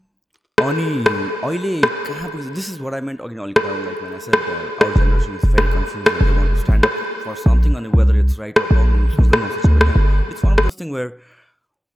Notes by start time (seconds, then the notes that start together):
0.58 cross-stick
1.06 cross-stick
1.83 cross-stick
3.56 cross-stick
4.33 cross-stick
4.81 cross-stick
4.96 F1
5.43 F1
5.58 cross-stick
6.06 cross-stick
6.21 F1
6.69 G#1
6.83 cross-stick
7.46 A#1
7.94 C2
8.56 cross-stick
8.71 A#1
9.19 A#1
9.33 cross-stick
9.64 D2
9.81 cross-stick
9.96 G1
10.44 G1
10.58 cross-stick